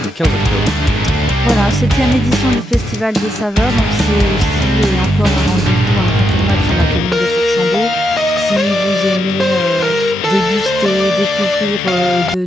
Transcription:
0.04 ride
0.25 G1 G2 D3 G3, kick, ride
0.45 G#1 G#2 D#3 G#3, kick, ride
0.66 D2 D3 A3 D4, snare, ride
0.87 G#1 G#2 D#3 G#3, kick, ride
1.08 D2 D3 A3 D4, kick, ride
1.29 C2 C3 G3 C4, ride
1.49 snare, ride
1.69 G1 G2 D3, ride
1.91 C#2 C#3 G#3 C#4, kick, ride
2.11 G1 G2 D3, ride
2.31 G1 G2 D3 G3, snare, ride
2.53 ride
2.73 kick, ride
2.94 ride
3.15 snare, ride
3.36 ride
3.56 G1 G2 D3 G3, kick, ride
3.69 snare
3.77 G#1 G#2 D#3 G#3, kick, ride
3.99 D2 D3 A3 D4, snare, ride
4.20 G#1 G#2 D#3 G#3, kick, ride
4.41 D2 D3 A3 D4, kick, ride
4.62 C2 C3 G3 C4, ride
4.83 snare, ride
5.04 G1 G2 D3, ride
5.24 C#2 C#3 G#3 C#4, snare
5.36 snare
5.45 G1 G2 D3, snare
5.57 snare
5.66 G1 G2 D3 G3, high tom
5.78 high tom
5.87 G#1 G#2 D#3 G#3, high tom
5.98 mid tom
6.08 mid tom
6.19 mid tom
6.29 mid tom
6.39 mid tom
6.50 G1 G2 D3 G3, mid tom
6.60 floor tom
6.69 D#2 D#3 A#3 D#4, floor tom
6.80 floor tom
6.90 D#3 A#3 D#4
7.12 A#4
7.74 F5
7.93 D#3 A#3 D#4
8.14 D#3 A#3 D#4 D#5
8.37 D#5
8.55 G2 D3 G3 D5
9.40 C5
9.58 G2 D3 G3
9.79 G2 D3 G3 A#4
10.21 D3 A3 D4 A4
10.66 C5
10.86 D5
11.23 D3 A3 D4
11.44 D3 A3 D4
11.85 F2 C3 F3 F5
12.28 F5

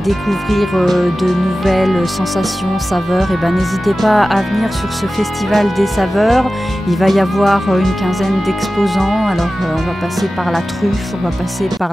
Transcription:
0.09 G1 G2 F4 D5 G5 B5, kick, closed hi-hat
0.30 snare
0.49 D2 G3, kick, closed hi-hat
0.85 B3 G4, snare, closed hi-hat
1.26 D4, closed hi-hat
1.62 G1 G3 G#4, kick, closed hi-hat
2.00 G4
2.05 D4, closed hi-hat
2.43 G4, snare, closed hi-hat
2.81 D4, kick, closed hi-hat
3.17 E1 E2 G4 G#5, kick, closed hi-hat
3.21 G#4 B5
3.28 F#4
3.59 B1 E3, kick, closed hi-hat
3.93 E4
3.98 B3, snare, closed hi-hat
4.32 D#4 E4
4.36 closed hi-hat
4.71 E3 E4
4.75 E1, kick, closed hi-hat
5.09 G#4
5.14 E4, closed hi-hat
5.47 B4
5.52 G#4, snare, closed hi-hat
5.91 E4, kick, closed hi-hat
6.27 G#1 G#2 G#3 C5 D#5 C6, kick, closed hi-hat
6.37 B4 C5
6.69 D#2 G#3, kick, closed hi-hat
7.04 G4, closed hi-hat
7.08 C4, snare
7.46 D#4, closed hi-hat
7.82 G#1 G#3 G#4, kick, closed hi-hat
8.22 D#4 G#4, closed hi-hat
8.62 G#4, snare, closed hi-hat
9.00 D#4, kick, closed hi-hat
9.38 B1 B2 F#3 F#4 B5, kick, closed hi-hat
9.60 snare
9.76 F#2 F#3 F4, kick, closed hi-hat
10.16 B3 D#4, snare, closed hi-hat
10.55 D#4, closed hi-hat
10.91 B1 F#3, kick, closed hi-hat
11.31 D#4, kick, closed hi-hat
11.70 F#4, snare, closed hi-hat

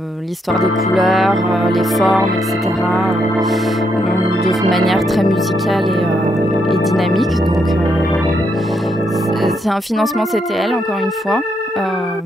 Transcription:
0.49 A2 A3 D4 E4 F4 C5
1.91 D5
2.19 E5
2.47 F5
2.75 A2 A3 D4 E4 F4 C5
4.17 C6
4.32 A5
4.45 G5
4.60 F5
4.74 E5
4.88 D5
5.00 A2 E3 G3 D4
5.05 A4
7.28 E2 E3 G3 D4 A#4
7.85 C5
8.04 D5
8.23 E5
8.36 A2 E3
8.42 G3 C#4
8.47 A4
9.96 D4
10.13 F4
10.70 A4
11.27 A4
11.84 G4

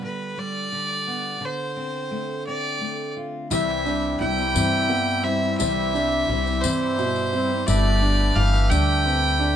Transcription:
Already playing: G3
0.02 D3 B4
0.38 G3 D5
0.72 D3
1.07 B3
1.41 D3 C5
1.76 C4
2.11 A3
2.46 C4 D5
2.81 A3
3.17 F4
3.50 C2 C3 E3 G3 C4 E4 G4 C5 E5, tambourine
3.84 G3 C4 D4 E4 C5, tambourine
4.19 C2 G3 C4 E4 C5 G5
4.37 G3 C4 E4 C5, tambourine
4.54 G2 C3 E3 G3 C4 E4 C5, tambourine
4.89 G3 B3 C4 E4, tambourine
5.08 tambourine
5.23 G3 C4 E4 E5
5.27 C5
5.42 G3 C4 E4 C5
5.57 C2 C3 E3 G3 C4 E4 C5 E5, tambourine
5.61 E4 C5
5.94 G3 C4 D4 E4 C5, tambourine
6.28 C2 G3 C4 E4 C5
6.46 G3 C4 E4 C5, tambourine
6.61 G2 C3 E3 C4 C5, tambourine
6.65 G3 C4 E4 C5
6.98 B2 G3 E4 C5, tambourine
7.16 tambourine
7.33 G3 C4 E4
7.37 C5
7.50 G3 C4 E4 C5
7.66 G1 G2 G3 A3 B3 D4 E4 G4 A4 B4 D5, tambourine
8.01 A3 D4 G4 B4
8.36 G1 E3 A3 D4 G4 B4 F5
8.54 D4 G4 B4, tambourine
8.69 D2 G3 A3 D4 G4 B4 G5, tambourine
9.05 A3 C4 D4 G4 B4, tambourine
9.24 tambourine
9.39 A3 D4 G4 B4

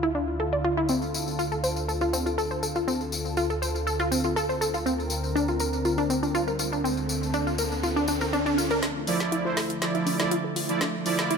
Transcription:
Already playing: D2 D3 E4 F4
0.03 E4
0.15 D4
0.40 A4
0.53 D5
0.65 F4
0.77 E4
0.89 D2 C4 A4, tambourine
1.02 tambourine
1.14 tambourine
1.28 tambourine
1.39 F4, tambourine
1.52 A4, tambourine
1.64 C5, tambourine
1.76 tambourine
1.88 A4, tambourine
2.01 F4, tambourine
2.13 C4, tambourine
2.26 F4, tambourine
2.38 A4, tambourine
2.51 C5, tambourine
2.63 A4, tambourine
2.76 F4, tambourine
2.88 C4, tambourine
3.01 tambourine
3.12 tambourine
3.25 tambourine
3.37 F4, tambourine
3.50 A4, tambourine
3.62 C5, tambourine
3.76 tambourine
3.87 A4, tambourine
3.99 F4, tambourine
4.12 C4, tambourine
4.24 F4, tambourine
4.36 A4, tambourine
4.49 C5, tambourine
4.61 A4, tambourine
4.74 F4, tambourine
4.86 D3 C4 A#4, tambourine, riser
5.00 tambourine
5.10 tambourine
5.24 tambourine
5.36 D4, tambourine
5.48 F4, tambourine
5.60 A#4, tambourine
5.73 tambourine
5.85 F4, tambourine
5.98 D4, tambourine
6.10 C4, tambourine
6.23 D4, tambourine
6.35 F4, tambourine
6.48 A#4, tambourine
6.59 F4, tambourine
6.72 D4, tambourine
6.84 C4 A4, tambourine
6.97 tambourine
7.09 tambourine
7.23 tambourine
7.34 D4, tambourine
7.47 F4, tambourine
7.58 A#4, tambourine
7.72 tambourine
7.83 F4, tambourine
7.96 D4, tambourine
8.08 D4, tambourine
8.21 A#4, tambourine
8.33 D4, tambourine
8.46 D4, tambourine
8.58 F4, tambourine
8.71 A#4, tambourine
8.83 D3 F3 A3 D4 E4, snare, closed hi-hat, riser
9.07 D2 F3 E4 D5, open hi-hat
9.20 snare, closed hi-hat
9.32 E4, closed hi-hat
9.45 F3 E4 F4 C5
9.57 D2 A4, snare, open hi-hat
9.70 closed hi-hat
9.82 F3 E4 F4 D5, snare, closed hi-hat
9.95 E4, closed hi-hat
10.07 D2 D4, open hi-hat
10.20 F3 E4 D5, snare, closed hi-hat
10.31 F4, closed hi-hat
10.44 A4
10.56 D2 F4, open hi-hat
10.69 F3 E4 D5, closed hi-hat
10.81 D4, snare, closed hi-hat
11.06 D2 F3 E4 D5, open hi-hat
11.19 snare, closed hi-hat
11.31 E4, closed hi-hat

